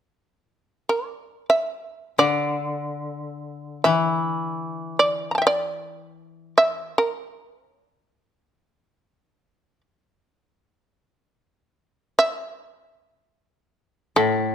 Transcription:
0.89 1.45 D5 medium
1.50 2.16 E5 medium
2.18 5.28 D3 medium
2.18 3.81 D5 medium
3.84 6.90 E3 medium
3.84 4.96 E5 medium
4.99 5.31 D5 medium
5.31 5.38 A5 soft
5.31 5.34 A#5 soft
5.38 5.46 E5 soft
5.38 5.55 G5 soft
5.47 6.55 D5 medium
6.58 6.95 E5 medium
6.98 7.41 A#4 medium
7.41 7.57 B4 medium
7.57 7.73 C5 medium
7.73 7.89 C#5 medium
7.89 9.81 D5 medium
12.19 13.20 E5 loud
13.20 13.44 D#5 loud
13.44 14.14 D5 loud
14.16 14.54 A2 medium
14.16 14.54 A4 medium

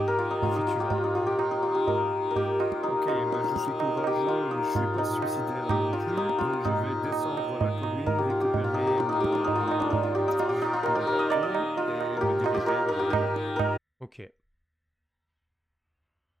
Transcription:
0.00 0.64 D#2 medium
0.00 1.15 A#2 medium
0.00 0.13 D#3 medium
0.00 0.30 D#4 medium
0.00 0.18 F4 medium
0.00 0.80 G4 medium
0.08 1.87 A#4 loud
0.13 1.65 D#3 medium
0.19 0.43 F4 medium
0.31 0.55 D#4 medium
0.42 0.66 F4 medium
0.42 tabla tin medium
0.42 tabla ge medium
0.56 1.03 D#4 medium
0.64 2.61 D#2 medium
0.64 0.90 F4 medium
0.80 1.26 G4 medium
0.90 1.14 F4 medium
0.90 tabla tin medium
0.90 tabla ge medium
1.04 1.50 D#4 medium
1.15 3.12 A#2 medium
1.15 1.38 F4 medium
1.26 1.74 G4 medium
1.38 1.62 F4 medium
1.38 tabla na medium
1.51 2.83 D#4 medium
1.63 2.15 D#3 medium
1.63 2.59 F4 medium
1.75 2.36 G4 medium
1.87 2.30 A#4 medium
1.87 tabla tin medium
1.87 tabla ge medium
2.15 3.61 D#3 medium
2.31 3.97 A#4 medium
2.36 4.06 G4 medium
2.36 tabla tin medium
2.36 tabla ge medium
2.60 4.56 D#2 medium
2.60 3.09 F4 medium
2.60 tabla na medium
2.72 tabla ke medium
2.83 3.34 D#4 medium
2.83 tabla tin medium
3.08 4.28 F4 medium
3.08 tabla na medium
3.13 5.04 A#2 medium
3.32 4.51 D#4 medium
3.32 tabla te medium
3.44 tabla te medium
3.56 tabla ke medium
3.61 4.07 D#3 medium
3.68 tabla te medium
3.80 tabla na medium
3.97 6.80 A#4 medium
4.04 5.55 D#3 medium
4.04 5.70 G4 loud
4.04 tabla na medium
4.27 4.75 F4 medium
4.27 tabla tin medium
4.51 4.98 D#4 medium
4.57 6.51 D#2 medium
4.75 4.93 F4 medium
4.75 tabla tin medium
4.75 tabla ge medium
4.94 5.92 F4 medium
4.98 6.17 D#4 medium
4.98 tabla na medium
5.05 6.64 A#2 medium
5.22 tabla na medium
5.55 6.03 D#3 medium
5.69 8.18 G4 loud
5.69 tabla na medium
5.69 tabla ge medium
5.93 6.38 F4 medium
5.93 tabla te medium
6.03 7.13 D#3 medium
6.17 6.64 D#4 medium
6.17 tabla te medium
6.29 tabla te medium
6.38 8.29 F4 medium
6.38 tabla ke medium
6.51 8.09 D#2 medium
6.51 tabla te medium
6.64 8.57 A#2 medium
6.64 8.74 D#4 medium
6.64 tabla tin loud
6.64 tabla ge loud
7.12 7.61 D#3 medium
7.12 tabla na medium
7.37 tabla na medium
7.61 9.07 D#3 medium
7.61 tabla tin medium
7.61 tabla ge medium
7.83 tabla na medium
8.06 10.00 D#2 medium
8.06 10.83 A#4 medium
8.06 tabla tin medium
8.06 tabla ge medium
8.18 8.41 G4 medium
8.30 8.64 F4 medium
8.41 8.87 G4 medium
8.54 10.47 A#2 medium
8.54 tabla tin medium
8.54 tabla ge medium
8.64 8.97 F4 medium
8.74 9.08 D#4 medium
8.87 9.20 G4 medium
8.98 9.32 F4 medium
8.98 tabla te medium
9.07 9.54 D#3 medium
9.07 9.44 D#4 medium
9.13 tabla te medium
9.20 10.14 G4 medium
9.20 tabla ke medium
9.32 9.55 F4 medium
9.32 tabla te medium
9.44 9.67 D#4 medium
9.44 tabla tin medium
9.44 tabla ge medium
9.54 10.95 D#3 medium
9.54 10.03 F4 medium
9.67 9.86 D#4 medium
9.71 tabla na medium
9.80 9.96 D4 medium
9.80 tabla ke medium
9.90 10.27 D#4 medium
9.90 tabla tin medium
9.90 tabla ge medium
10.00 11.89 D#2 medium
10.00 10.39 F4 medium
10.15 10.49 G4 medium
10.28 10.61 D#4 medium
10.39 10.73 F4 loud
10.39 tabla tin medium
10.47 12.35 A#2 medium
10.47 10.95 G4 medium
10.62 11.36 D#4 medium
10.62 tabla na medium
10.73 11.77 F4 loud
10.83 11.07 A#4 loud
10.83 tabla na medium
10.95 11.40 D#3 medium
10.95 12.20 G4 loud
11.07 12.16 A#4 loud
11.19 11.36 D#5 loud
11.30 11.49 D5 loud
11.30 tabla na medium
11.40 12.81 D#3 medium
11.40 13.78 D#5 loud
11.55 tabla na medium
11.77 12.43 F4 medium
11.77 tabla tin medium
11.90 13.74 D#2 medium
12.01 tabla na medium
12.17 12.66 A#4 medium
12.21 12.54 G4 loud
12.21 tabla tin medium
12.21 tabla ge medium
12.35 13.78 A#2 medium
12.44 13.78 F4 medium
12.44 tabla na medium
12.54 12.99 G4 loud
12.54 tabla ke medium
12.66 12.88 A#4 loud
12.66 tabla na medium
12.81 13.28 D#3 medium
12.88 13.56 A#4 loud
12.99 13.10 G4 medium
13.10 13.78 G4 loud
13.10 tabla na medium
13.10 tabla ge medium
13.28 13.78 D#3 medium
13.36 tabla te medium
13.56 13.78 A#4 loud
13.56 tabla na medium
13.56 tabla ge medium
13.74 13.78 D#2 medium

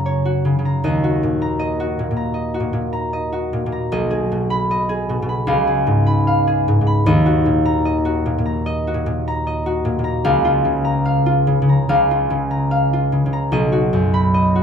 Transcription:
0.00 0.86 F#2 medium
0.00 0.44 C#3 medium
0.00 0.24 F#4 soft
0.00 0.64 A#5 medium
0.06 0.87 C#5 soft
0.25 1.02 F#4 medium
0.45 0.57 C#3 soft
0.59 0.88 C#3 soft
0.65 1.41 A#5 medium
0.84 3.96 D#2 medium
0.84 1.58 D#5 medium
1.04 1.79 F#4 medium
1.23 1.98 A#2 soft
1.42 2.15 A#5 medium
1.59 2.33 D#5 medium
1.80 2.53 F#4 medium
1.99 2.10 A#2 soft
2.11 2.59 A#2 soft
2.17 2.92 A#5 medium
2.34 3.12 D#5 medium
2.54 3.31 F#4 soft
2.60 2.72 A#2 soft
2.73 3.52 A#2 soft
2.93 3.71 A#5 medium
3.13 3.91 D#5 medium
3.32 3.95 F#4 soft
3.53 3.65 A#2 medium
3.66 3.96 A#2 soft
3.72 3.95 A#5 soft
3.92 5.51 B1 medium
3.92 4.70 D#5 medium
4.11 4.88 G#4 medium
4.32 5.08 B2 soft
4.50 5.28 B5 medium
4.71 5.52 D#5 medium
4.89 5.66 G#4 medium
5.09 5.21 B2 medium
5.22 5.52 B2 medium
5.29 6.05 B5 medium
5.47 7.09 C#2 medium
5.47 6.26 F5 medium
5.67 6.46 G#4 medium
5.87 6.67 G#2 medium
6.06 6.86 B5 medium
6.27 7.10 F5 medium
6.47 7.10 G#4 medium
6.68 6.80 G#2 medium
6.81 7.10 G#2 soft
6.87 7.10 B5 medium
7.06 10.26 D#2 medium
7.06 7.84 D#5 medium
7.26 8.04 F#4 medium
7.46 8.24 A#2 medium
7.65 8.44 A#5 medium
7.85 8.65 D#5 medium
8.05 8.86 F#4 medium
8.26 8.37 A#2 medium
8.38 8.93 A#2 soft
8.46 9.26 A#5 soft
8.66 9.46 D#5 medium
8.87 9.65 F#4 soft
8.94 9.05 A#2 soft
9.06 9.84 A#2 medium
9.28 10.03 A#5 medium
9.47 10.27 D#5 medium
9.66 10.27 F#4 medium
9.85 9.98 A#2 medium
9.99 10.27 A#2 soft
10.04 10.83 A#5 medium
10.24 11.88 C#2 medium
10.24 11.04 F5 medium
10.45 11.25 F4 medium
10.65 11.46 C#3 medium
10.85 11.68 A#5 medium
11.05 11.88 F5 medium
11.26 12.10 F4 medium
11.47 11.61 C#3 medium
11.62 12.29 C#3 medium
11.69 12.50 A#5 medium
11.89 13.55 C#2 medium
11.89 12.70 F5 medium
12.11 12.92 F4 medium
12.30 13.11 C#3 medium
12.51 13.32 A#5 medium
12.71 13.55 F5 medium
12.93 13.56 F4 medium
13.12 13.25 C#3 medium
13.26 13.55 C#3 soft
13.33 13.55 A#5 medium
13.52 14.63 B1 medium
13.52 14.33 D#5 medium
13.72 14.54 F#4 medium
13.93 14.63 F#2 medium
14.14 14.63 B5 medium
14.34 14.63 D#5 medium
14.55 14.63 F#4 medium

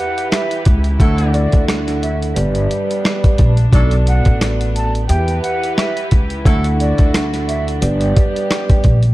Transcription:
0.00 0.99 E3 medium
0.00 2.33 E4 medium
0.00 0.58 G4 loud
0.00 0.98 G4 medium
0.00 0.59 B4 medium
0.00 0.98 B4 medium
0.00 0.59 E5 loud
0.00 0.29 F#5 medium
0.18 closed hi-hat medium
0.31 0.62 E5 medium
0.31 cross-stick medium
0.31 snare loud
0.31 closed hi-hat medium
0.51 closed hi-hat medium
0.65 0.95 C#2 medium
0.65 kick medium
0.65 closed hi-hat medium
0.84 closed hi-hat soft
0.99 1.46 D2 loud
0.99 2.35 D3 medium
0.99 1.45 F#3 loud
0.99 1.31 D4 medium
0.99 2.35 D4 medium
0.99 1.45 E4 medium
0.99 2.35 F#4 medium
0.99 1.31 A4 medium
0.99 1.45 A4 loud
0.99 1.31 E5 medium
0.99 1.32 F#5 loud
0.99 kick loud
0.99 closed hi-hat medium
1.18 closed hi-hat medium
1.33 2.36 D4 medium
1.33 2.36 A4 medium
1.33 1.64 D5 medium
1.33 2.36 E5 medium
1.33 2.36 F#5 loud
1.33 closed hi-hat medium
1.52 2.32 D2 medium
1.52 kick medium
1.52 closed hi-hat medium
1.68 cross-stick medium
1.68 snare loud
1.68 closed hi-hat loud
1.87 snare soft
1.87 closed hi-hat medium
2.02 2.19 E5 medium
2.02 closed hi-hat medium
2.22 closed hi-hat medium
2.34 2.66 G1 loud
2.34 2.67 G3 loud
2.34 3.71 G3 medium
2.34 3.71 B3 medium
2.34 5.06 D4 loud
2.34 2.67 G4 medium
2.34 2.67 B4 loud
2.34 2.68 D5 loud
2.34 closed hi-hat loud
2.55 closed hi-hat medium
2.69 3.49 G3 medium
2.69 3.49 G4 medium
2.69 3.50 B4 medium
2.69 3.50 D5 loud
2.69 closed hi-hat medium
2.91 closed hi-hat medium
3.05 cross-stick medium
3.05 snare loud
3.05 closed hi-hat medium
3.24 kick loud
3.24 closed hi-hat medium
3.38 3.68 A#1 medium
3.38 kick medium
3.38 closed hi-hat medium
3.57 closed hi-hat soft
3.71 4.18 B1 loud
3.71 3.94 F#3 loud
3.71 5.08 A3 medium
3.71 4.99 B3 loud
3.71 5.08 B3 medium
3.71 3.94 D4 loud
3.71 4.99 F#4 medium
3.71 4.99 A4 medium
3.71 3.94 A4 loud
3.71 5.00 D5 loud
3.71 kick loud
3.71 closed hi-hat loud
3.91 closed hi-hat medium
4.07 4.38 F#5 medium
4.07 closed hi-hat medium
4.25 5.05 A1 medium
4.25 kick medium
4.25 closed hi-hat medium
4.41 cross-stick medium
4.41 snare loud
4.41 closed hi-hat loud
4.61 closed hi-hat medium
4.76 4.93 A5 medium
4.76 closed hi-hat medium
4.95 closed hi-hat medium
5.08 5.38 E2 loud
5.08 6.44 E3 medium
5.08 7.79 E4 medium
5.08 6.04 G4 loud
5.08 6.44 G4 medium
5.08 6.04 B4 medium
5.08 6.44 B4 loud
5.08 6.05 E5 loud
5.08 5.39 G5 medium
5.08 closed hi-hat loud
5.28 closed hi-hat medium
5.43 5.73 F#5 medium
5.43 closed hi-hat medium
5.64 closed hi-hat medium
5.76 6.07 E5 loud
5.76 cross-stick medium
5.76 snare loud
5.76 closed hi-hat medium
5.97 closed hi-hat medium
6.11 6.41 C#2 medium
6.11 kick medium
6.11 closed hi-hat medium
6.30 closed hi-hat soft
6.44 6.91 D2 loud
6.44 7.81 D3 medium
6.44 6.67 F#3 medium
6.44 6.76 D4 medium
6.44 9.13 D4 medium
6.44 6.67 E4 medium
6.44 7.80 F#4 medium
6.44 6.77 A4 medium
6.44 6.67 A4 loud
6.44 6.77 E5 medium
6.44 6.77 F#5 loud
6.44 kick loud
6.44 closed hi-hat medium
6.64 closed hi-hat medium
6.78 7.81 D4 medium
6.78 7.81 A4 medium
6.78 7.10 D5 medium
6.78 7.82 E5 medium
6.78 7.82 F#5 loud
6.78 closed hi-hat medium
6.98 7.78 D2 medium
6.98 kick medium
6.98 closed hi-hat medium
7.14 cross-stick medium
7.14 snare loud
7.14 closed hi-hat loud
7.33 snare soft
7.33 closed hi-hat medium
7.48 7.65 E5 medium
7.48 closed hi-hat medium
7.68 closed hi-hat medium
7.80 8.11 G1 loud
7.80 8.12 G3 medium
7.80 9.13 B3 medium
7.80 8.13 G4 medium
7.80 9.13 G4 medium
7.80 8.13 B4 medium
7.80 8.13 D5 loud
7.80 closed hi-hat loud
8.01 closed hi-hat medium
8.14 8.95 G3 medium
8.14 8.95 G4 medium
8.14 8.95 B4 medium
8.14 8.96 D5 loud
8.14 kick loud
8.14 closed hi-hat medium
8.36 closed hi-hat medium
8.51 cross-stick medium
8.51 snare loud
8.51 closed hi-hat medium
8.70 kick loud
8.70 closed hi-hat medium
8.84 9.13 A#1 medium
8.84 kick medium
8.84 closed hi-hat medium
9.03 closed hi-hat soft

